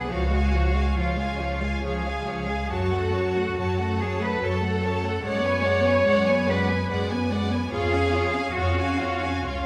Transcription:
Already playing: B3 G#4 B4 F#5
0.09 C#2 F3 F#4 C#5 F5
0.32 G#3 F5 G#5
0.53 F3 C#5 F5
0.75 G#3 F5 G#5
0.97 C#2 F3 F4 C#5 F5
1.18 G#3 F5 G#5
1.38 F3 C#5
1.45 F5
1.60 G#3 F5
1.65 G#5
1.84 C#2 F3 G#4 C#5 F5
2.05 G#3 F5 G#5
2.27 F3 C#5 F5
2.47 G#3 F5 G#5
2.71 F#2 F#3 F#4 C#5 A5
2.92 A3 A4 F#5
3.13 F#3 C#5 A5
3.35 A3 A4 F#5
3.57 F#2 F#3 C#5 A5
3.78 A3 A4 F#5
3.99 F#3 G#4 C#5 A5
4.20 A3 A4 B4 F#5
4.42 F#2 F#3 A4 C#5 A5
4.61 A3 F#5
4.66 A4
4.80 F#3 C#5 A5
5.01 A3 F#5
5.06 A4
5.22 F#2 G#3 C#5 D5 F#5
5.43 B3 B4 G#5
5.63 G#3 D5 F#5
5.84 B3 B4 G#5
6.06 F#2 G#3 D5 F#5
6.26 B3 B4 G#5
6.47 G#3 B4 D5 F#5
6.68 B3 B4 G#5
6.90 F#2 G#3 D5 F#5
7.11 B3 B4 G#5
7.31 G#3 D5 F#5
7.51 B3 B4 G#5
7.69 F2 F4 G#4 C#5 F5
7.91 C#4 F5 G#5
8.12 F4 C#5 F5
8.31 C#4 F5 G#5
8.55 F2 F4 F#4 C#5 F5
8.78 C#4 F5 G#5
9.00 F4 C#5 F5
9.22 C#4 F5 G#5
9.44 C#2 C#4 F4 C#5 F5

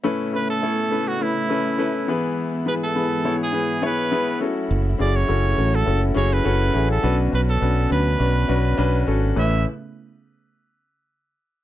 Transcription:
0.04 A2 C#3 A3 B3 C#4 E4 A4 B4
0.33 C#4 E4 A4 B4
0.50 A4
0.62 C#4 E4 A4 C#5
0.91 C#4 E4 A4 B4
1.08 F#4
1.20 C#4 E4 A4 B4
1.49 C#4 E4 A4 B4
1.78 C#4 E4 A4 B4
2.08 G#2 E3 B3 E4 G#4 B4
2.66 B3 E4 G#4 B4
2.83 A4
2.96 B3 E4 G#4 B4
3.25 B3 E4 G#4 C#5
3.43 G#4
3.53 B3 E4 G#4 B4
3.82 B3 E4 G#4 C#5
3.86 B4
4.12 B3 E4 G#4 B4
4.40 F#3 A3 C#4 E4 F#4 A4
4.71 F#1
4.98 F#1 C#4 E4 F#4 G#4 D5
5.16 C#5
5.28 F#1 C#4 E4 F#4 A4
5.57 A1 C#4 E4 F#4 A4
5.75 A4
5.86 F#1 C#4 E4 F#4 A4
6.14 F#1 C#4 E4 F#4 G#4 C#5
6.33 B4
6.45 F#1 C#4 E4 F#4 A4
6.74 A1 C#4 E4 F#4 G#4
6.91 A4
7.03 B1 B2 B3 C#4 D4 F#4 B4
7.32 B1 C#4 D4 F#4 B4
7.50 A4
7.61 B1 C#4 D4 F#4 B4
7.90 D2 C#4 D4 F#4 B4
8.19 B1 C#4 D4 F#4 B4
8.48 B1 C#4 D4 F#4 B4
8.77 B1 C#4 D4 F#4 B4
9.07 G#1 C#4 D4 F#4 A4
9.36 A1 C#3 A3 B3 C#4 E4 A4 B4 E5

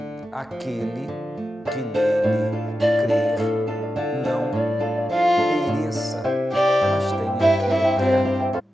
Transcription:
Already playing: D3
0.23 A3
0.51 F3
0.80 A3
1.08 D3
1.37 A3
1.65 D3 A4 D5 F5
1.94 D4 F4 A4 C5 D5 F5
2.10 D5 F5
2.24 A2 A4 D5 F5
2.52 D4 F4 A4 D5 F5
2.68 D5 F5
2.80 A2 A4 D5 F5
3.08 D4 F4 A4 D5
3.12 F5
3.25 D5 F5
3.38 A2 A4 D5 F5
3.67 D4 F4 A4 D5 F5
3.82 D5 F5
3.96 D3 A4 D5 F5
4.24 D4 F4 A4 C5 D5 F5
4.40 D5 F5
4.53 A2 A4 D5 F5
4.79 D4 F4 A4 D5 F5
4.97 D5 F5
5.09 F3 F4 A4 D5 F5
5.37 D4 F4 A4 D5 F5
5.54 D5 F5
5.67 A2 A4 D5 F5
5.95 D4 F4 A4 D5 F5
6.12 D5 F5
6.24 C3 E4 G4 C5 E5 G5
6.53 C4 E4 G4 C5 D5 E5 G5
6.68 E4 C5 G5
6.81 G2 E4 G4 C5 E5 G5
7.10 C4 E4 G4 C5 E5 G5
7.27 E4 C5 G5
7.39 G2 E4 G4 C5 E5 G5
7.62 B4 G5
7.67 C4 E4 G4 C5 E5 G5
7.72 E4
7.85 E4 C5 G5
7.96 G2 E4 G4 C5 E5 G5
8.01 C4
8.25 C4 E4 G4 C5 E5 G5
8.40 E4 C5 G5
8.53 F2 A4 C5 F5

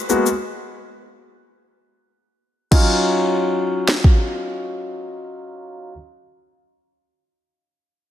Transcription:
0.09 G#3 A#3 B3 F#4, shaker
0.26 shaker
2.71 F#3 C#4 D#4 F4, kick, crash
3.88 snare
4.04 kick

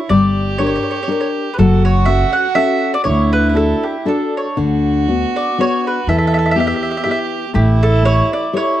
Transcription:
Already playing: E4
0.09 G1 G3 G4 D5
0.58 D4 G4 A#4 C#5
0.66 C#5
0.76 C#5
0.83 C#5
0.91 C#5
0.96 C#5
1.03 C#5
1.08 D4 G4 A#4
1.12 C#5
1.21 C#5
1.54 B4
1.58 F#1 F#3 F#4 A4
1.85 C#5
2.05 C#4 F#4 A4 E5
2.33 F#5
2.55 C#4 F#4 A4 E5
2.94 D5
3.04 D2 D3 E4 C#5
3.33 B4
3.49 B4
3.54 D4 F#4 A4
3.83 G4
4.05 D4 F#4 A4
4.37 C#5
4.57 D2 D3 F#4
5.08 B3 D4 F#4
5.36 D5
5.58 B3 D4 F#4 C#5
5.87 B4
6.07 E2 E3 A4 E5
6.18 E5
6.27 E5
6.34 E5
6.39 E5
6.46 E5
6.51 E5
6.56 B3 E4 G4
6.60 E5
6.67 E5
6.76 E5
6.83 E5
6.91 E5
6.97 E5
7.04 B3 E4 G4 E5
7.11 E5
7.54 A1 A3 E4 G4
7.83 A4
8.04 G4 A4 C#5
8.33 D5
8.53 E4 G4 A4 C#5

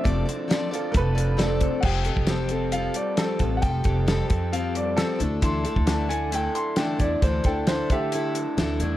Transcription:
Already playing: D3 C4 F4 A4
0.04 F1 F3 A3 C4 A4 D5, kick, closed hi-hat
0.26 D3 C4 A4 D5, closed hi-hat
0.48 D3 F3 A3 C4 A4 D5, snare, closed hi-hat
0.71 C4 F4 A4 D5, closed hi-hat
0.91 F1 A3 C4 A4 A#4 D5, kick, closed hi-hat
0.97 B4
1.15 C4 F4 A4 D5, closed hi-hat
1.37 F3 A3 C4 A4 D5, snare, closed hi-hat
1.41 C4 A4
1.61 D3, kick, closed hi-hat
1.81 F1 F3 G3 F#5, kick, crash
1.85 C4 G4 A4 G5
2.05 G4 A4, closed hi-hat
2.09 C4
2.16 F1, kick
2.27 F3 G3 C4 G4 A4, snare, closed hi-hat
2.49 C4 G4 A4, closed hi-hat
2.72 G3 C4 F4 G4 A4 F5, closed hi-hat
2.94 G3 D5, closed hi-hat
3.17 F3 G3 C4 G4 A4, snare, closed hi-hat
3.39 A1 C4 F4 G4 A4, kick, closed hi-hat
3.57 F#5
3.62 F1 F3 G3 C4 G4 A4 G5, kick, closed hi-hat
3.84 F1 C4 G4 A4, kick, closed hi-hat
4.07 F3 G3 C4 G4 A4, snare, closed hi-hat
4.28 F2 C4 G4 A4, kick, closed hi-hat
4.52 G3 C4 F4 G4 A4 F5, closed hi-hat
4.75 G3 D5, closed hi-hat
4.97 F3 G3 C4 G4 A4, snare, closed hi-hat
5.19 D2 D3 A3 D4 E4 A4, closed hi-hat
5.41 D3 E3 A3 D4 E4 A4 C6, kick, closed hi-hat
5.65 A3 D4 E4 A4, closed hi-hat
5.76 D2, kick
5.87 D3 E3 A3 D4 E4 A4 A5, snare, closed hi-hat
6.08 A3 D4 E4 A4 G#5, closed hi-hat
6.32 A3 D4 E4 A4 G5, closed hi-hat
6.54 D3 C6, closed hi-hat
6.76 D3 E3 A3 D4 E4 A4 G5, snare, closed hi-hat
6.99 E2 D4 E4 A4 D5, kick, closed hi-hat
7.03 A3
7.22 D2 D3 E3 A3 D4 E4 A4 C5, kick, closed hi-hat
7.44 D2 E4 A4 G5, kick, closed hi-hat
7.48 A3 D4
7.67 D3 E3 A3 D4 E4 A4 C5, snare, closed hi-hat
7.90 D3 A3 D4 E4 G4 A4 E5, kick, closed hi-hat
8.12 A3 D4 E4 A4, closed hi-hat
8.35 D3, closed hi-hat
8.57 D2 D3 E3 A3 D4 E4 A4, snare, closed hi-hat
8.80 E2 A3 D4 E4 A4, closed hi-hat

